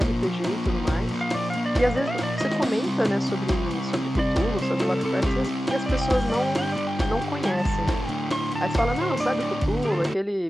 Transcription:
0.01 A#2 F3 A#3, kick, snare, ride
0.23 A#2 F3 A#3, ride
0.44 A#2 F3, snare, ride
0.48 A#3
0.66 A#2 F3 A#3, kick, ride
0.87 A#2 F3, kick, snare, ride
0.91 A#3
1.09 A#2, ride
1.13 F3 A#3
1.21 F5
1.30 A#2 D5, snare, ride
1.35 F3 A#3
1.50 F5, ride
1.55 A#2 F3 A#3
1.66 D5
1.75 A#2 F3 A#3, kick, snare, ride
1.79 F5
1.96 A#2 D5, ride
2.00 F3 A#3
2.07 F5
2.18 A#2 F3 A#3, snare, ride
2.23 D5
2.38 G#2 D#5, snare, ride
2.42 D#3 G#3
2.51 snare
2.62 C3 G3 C4, snare, splash, crash
2.84 C3 G3 C4, ride
3.05 C3 G3 C4, snare, ride
3.27 C3 G3 C4, ride
3.48 C3 G3 C4, kick, snare, ride
3.71 C3 G3 C4, ride
3.93 C3 G3 C4, snare, ride
4.15 C3 G3 C4 D5, kick, ride
4.36 C3 G3 C4, kick, snare, ride
4.58 C3 G3 C4 C5, ride
4.79 C3 G3 C4 A4, snare, ride
5.01 C3 G3 C4, ride
5.05 A4
5.22 C3 G3 C4, kick, snare, ride
5.26 G4
5.45 C3 G3 C4, ride
5.67 C3 G3 C4 G5, snare, ride
5.86 C3 D5, kick, ride
5.91 G3 C4
6.02 G5
6.10 G2 D3 G3, kick, snare, crash
6.15 G5
6.30 G2 D5
6.34 D3 G3, ride
6.43 G5
6.55 G2 D3 G3 G5, snare, ride
6.72 G2 D5
6.77 D3 G3, ride
6.87 G5
6.98 G2 D3 G3 G5, kick, snare, ride
7.21 G2 D3 G3, ride
7.43 G2 D3 G3 A5, snare, ride
7.66 G2 D3 G3, kick, ride
7.88 D2 A2 D3, kick, snare, ride
8.07 D2 A2 D3 G5, ride
8.30 D2 A2 D3 C6, snare, ride
8.52 D2 A2 D3 A5, ride
8.74 D2 A2 D3 F5, kick, snare, ride
8.95 D2 A2 D3, ride
9.02 C5
9.18 D2 A2 D3 D5, ride
9.41 D2 A2 D3, ride
9.61 D2 A2, kick, ride
9.65 D3
9.83 D3 A4 C5, ride
9.88 A2
10.04 D2 A2 F#4 A4, snare, ride
10.10 D3

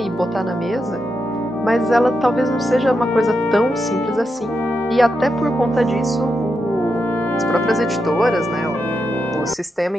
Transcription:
Already playing: A#1
0.04 G3 A#3 F4
0.77 G3 A#3 C4 D#4
1.13 D4
1.49 G3 A#3 D#4 G4
2.23 A#1 D3 A#3 D4 F4
2.60 C4
2.97 D3 A#3 A#4
3.70 D4 A4
4.06 C4
4.41 D#2 D#3 A#3 G4
5.13 D#3 G3 A#3 D#4
5.50 C4
6.57 A#1 D3 A#3 F4
7.29 G3 C4 D4
7.66 A#3 C4
8.03 F3 A#3 D5
8.40 G3 A#3
8.75 C2 E3 A3 C5
9.12 G3 A#3
9.47 E2 G3 C4 A#4

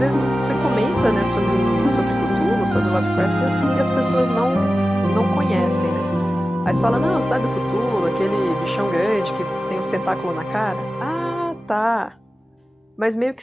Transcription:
Already playing: C2 C3 G3 C4 D#4
0.11 C4 D#4 G4 A#4
0.52 G3 D4
0.93 A#1 A#2 C4 E4 C5
1.38 G3 A#3
1.83 A#3 C4 G5
2.30 G3
2.71 G#2 C4 F4 F5
3.17 F3 D#4 G#4
3.62 C4 F4 C5 D#5
4.07 F3 F4
4.54 G2 B3 G4 D5
5.03 F3 C5
5.55 B3 D4 G4 B4
6.12 F3 B4
6.64 C2 C3 D#3 G3 C4 G4 C5
6.72 C3
6.79 G3
6.86 D#4
6.93 G4
7.00 D#5

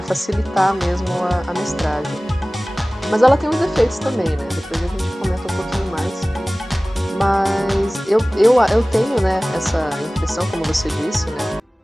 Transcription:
Already playing: F#3
0.08 C#3 G#3 C#4 B4, open hi-hat, muted conga
0.21 closed hi-hat
0.32 C#2 C#4, kick, closed hi-hat, muted conga
0.45 G#3 C#4 F#4 B4, closed hi-hat, high conga
0.57 C#3 B3, open hi-hat
0.70 C#2 C#5, closed hi-hat, muted conga
0.82 C#2 C#4, kick, clap, closed hi-hat
0.95 C#3, closed hi-hat, muted conga
1.05 C#3 G#3 C#4 F#4 B4, open hi-hat
1.19 closed hi-hat, high conga
1.30 C#2 C#4, kick, closed hi-hat, muted conga
1.44 D#4, closed hi-hat
1.54 C#3 G#3 B3 C#4 F#4 B4, open hi-hat, muted conga, high woodblock
1.68 C#2, closed hi-hat, low conga
1.80 C#2 C#3, kick, clap, closed hi-hat, high conga
1.93 C#3, closed hi-hat, muted conga
2.05 C#3 C#4, open hi-hat, high woodblock
2.17 closed hi-hat, muted conga
2.29 G#1 D#4 G#4, kick, closed hi-hat
2.41 G#3 D#4 F#4 B4, closed hi-hat, high conga, high woodblock
2.54 G#2 F#4, open hi-hat, muted conga
2.67 G#1 G#5, closed hi-hat, high woodblock
2.78 G#1 G#4, kick, clap, closed hi-hat, muted conga
2.91 G#3, closed hi-hat
3.02 G#2 G#3 D#4 F#4 B4, clap, open hi-hat
3.16 closed hi-hat, muted conga, high conga
3.28 G#1 G#4, kick, closed hi-hat, high woodblock
3.40 A#4, closed hi-hat, muted conga
3.51 G#2 G#3 D#4 F#4 C#5, open hi-hat
3.65 G#1, low conga
3.76 G#1 G#3, kick, clap, closed hi-hat, muted conga, high conga
3.90 G#3, closed hi-hat
4.01 G#2 G#4, open hi-hat, muted conga
4.14 closed hi-hat
4.26 F#1 A#3 F#4 C#5, kick, closed hi-hat, muted conga, shaker
4.38 F#3 C#4 F4 A#4, closed hi-hat, high conga, shaker
4.50 F#2 F4, open hi-hat, muted conga, shaker
4.63 F#1 F#5, closed hi-hat, shaker
4.75 F#1 F#4, kick, clap, closed hi-hat, shaker
4.88 F#3, closed hi-hat, muted conga, shaker
4.99 F#2 F#3 C#4 A#4, open hi-hat, shaker
5.12 closed hi-hat, muted conga, high conga, shaker
5.24 F#1 F#4, kick, closed hi-hat, shaker
5.37 G#4, closed hi-hat, shaker
5.48 F#2 F#3 C#4 F4 A#4 F5, open hi-hat, muted conga, high woodblock, shaker
5.61 F#1, closed hi-hat, low conga, shaker
5.73 F#1 F#3, kick, clap, closed hi-hat, muted conga, high conga, shaker
5.86 F#3, closed hi-hat, shaker
5.98 F#2 F#4, open hi-hat, high woodblock, shaker
6.10 closed hi-hat, muted conga, shaker
6.22 F#1 F#4, kick, closed hi-hat, shaker
6.35 F#3 C#4 F4 A#4, closed hi-hat, muted conga, high conga, high woodblock, shaker
6.47 F#2 F4, open hi-hat, shaker
6.59 F#1 F#5, closed hi-hat, high woodblock, shaker
6.71 F#1 F#4, kick, clap, closed hi-hat, muted conga, shaker
6.84 F#3, closed hi-hat, shaker
6.96 F#2 F#3 C#4 A#4, open hi-hat, muted conga, shaker
7.09 closed hi-hat, high conga, shaker
7.21 F#1 F#4, kick, closed hi-hat, high woodblock, shaker
7.34 G#4, closed hi-hat, muted conga, shaker
7.45 F#2 F#3 C#4 F4 A#4 F5, open hi-hat, shaker
7.58 F#1, closed hi-hat, muted conga, low conga, shaker
7.70 F#1 F#3, kick, clap, closed hi-hat, high conga, shaker
7.83 F#3, closed hi-hat, shaker
7.95 C#3 G#3 C#4 F#4 B4, open hi-hat, muted conga, shaker
8.08 closed hi-hat, shaker
8.19 C#2 C#4, kick, closed hi-hat, muted conga, shaker
8.32 G#3 C#4 F#4 B4, closed hi-hat, high conga, shaker
8.44 C#3 B3, open hi-hat, shaker
8.56 C#2 C#5, closed hi-hat, muted conga, shaker
8.68 C#2 C#4, kick, clap, closed hi-hat, shaker
8.80 C#3, closed hi-hat, muted conga, shaker
8.93 C#3 G#3 C#4 F#4 B4, open hi-hat, shaker
9.05 closed hi-hat, high conga, shaker
9.17 C#2 C#4, kick, closed hi-hat, muted conga, shaker
9.30 D#4, closed hi-hat, shaker
9.42 C#3 G#3 B3 C#4 F#4 B4, open hi-hat, muted conga, high woodblock, shaker
9.55 C#2, closed hi-hat, low conga, shaker
9.66 C#2 C#3, kick, clap, closed hi-hat, high conga, shaker
9.79 C#3, closed hi-hat, muted conga, shaker
9.91 C#3 C#4, open hi-hat, high woodblock, shaker
10.04 closed hi-hat, muted conga, shaker
10.16 G#1 D#4 F#4 G#4, kick, closed hi-hat, shaker
10.29 G#3 D#4 F#4 B4, closed hi-hat, high conga, high woodblock, shaker
10.40 G#2 F#4, open hi-hat, muted conga, shaker
10.53 G#1 G#5, closed hi-hat, high woodblock, shaker
10.65 G#1 G#4, kick, clap, closed hi-hat, muted conga, shaker
10.78 G#3, closed hi-hat, shaker
10.90 G#2 G#3 D#4 F#4 B4, clap, open hi-hat, shaker
11.02 closed hi-hat, muted conga, high conga, shaker
11.14 G#1 G#4, kick, closed hi-hat, high woodblock, shaker
11.27 A#4, closed hi-hat, muted conga, shaker
11.38 G#2 G#3 D#4 F#4 G#4 C#5, open hi-hat, shaker
11.52 G#1, closed hi-hat, low conga, shaker

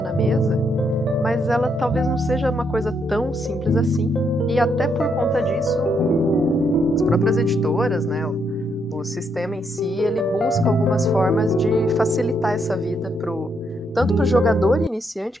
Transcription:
Already playing: G2 B2 D3 G3 A3 D4 E4 B4 C5 D5 E5
0.13 G2 D3
0.19 B2 A3 A4
0.24 E4
0.78 C5
1.07 D5
1.67 E5
1.89 D2 D3 F#3
1.94 C4 E4 F#5
2.79 F#4
3.02 A4
3.26 B4
3.45 C5
3.67 G2 D3 A3 B3 E4
4.16 C5
4.40 A#4
4.60 B4
4.80 D5
5.00 E5
5.21 C#5
5.42 D5
5.67 B4
5.86 G4
5.98 E3 B3 D4 F#4
6.11 E4
6.33 D4
6.46 C4
6.61 D4
6.74 E4
7.00 F#4
7.08 A#2 F3
7.12 G#3 C4 D4
7.19 G4
7.23 G4
9.78 G4
9.99 A#4
10.18 D5
10.41 F5
10.55 A2 E3
10.61 B3 C4
10.65 G4 E5
10.87 C5
11.06 A4
11.29 E4
11.51 F#4
11.72 A4
14.00 F2 F3
14.05 G#3 D#4
14.10 G4 G#4
14.36 C5

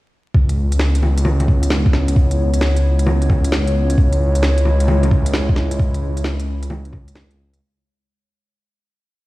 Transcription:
0.34 C#2 B3 E4 C#5, kick
0.49 closed hi-hat
0.72 closed hi-hat
0.79 snare
0.95 closed hi-hat
1.03 low bongo
1.18 closed hi-hat
1.25 low bongo
1.40 closed hi-hat, low bongo
1.48 kick
1.63 closed hi-hat
1.70 snare
1.86 kick
1.93 snare
2.08 closed hi-hat
2.16 kick
2.31 closed hi-hat
2.54 closed hi-hat
2.61 snare
2.77 closed hi-hat
2.99 closed hi-hat
3.07 low bongo
3.22 closed hi-hat
3.30 kick, low bongo
3.44 closed hi-hat
3.52 snare
3.67 closed hi-hat
3.90 closed hi-hat
3.98 C#2 G#3 E4, kick
4.13 closed hi-hat
4.35 closed hi-hat
4.43 snare
4.58 closed hi-hat
4.65 low bongo
4.80 closed hi-hat
4.88 low bongo
5.03 closed hi-hat, low bongo
5.11 kick
5.26 closed hi-hat
5.33 snare
5.49 kick
5.56 snare
5.71 closed hi-hat
5.79 kick
5.94 closed hi-hat
6.17 closed hi-hat
6.24 snare
6.40 closed hi-hat
6.63 closed hi-hat
6.70 low bongo
6.85 closed hi-hat
6.93 kick, low bongo
7.08 closed hi-hat
7.15 snare
7.31 closed hi-hat
7.54 closed hi-hat

